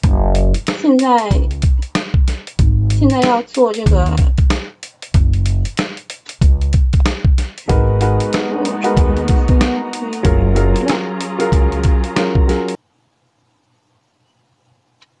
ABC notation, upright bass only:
X:1
M:4/4
L:1/16
Q:"Swing 16ths" 1/4=94
K:F#
V:1 name="Upright bass" clef=bass
F,,,3 z4 z C,,2 z6 | G,,,3 z4 z D,,2 z6 | F,,,3 z4 z C,,2 z6 | G,,,3 z4 z D,,2 z6 |
F,,,3 z4 z C,,2 z6 |]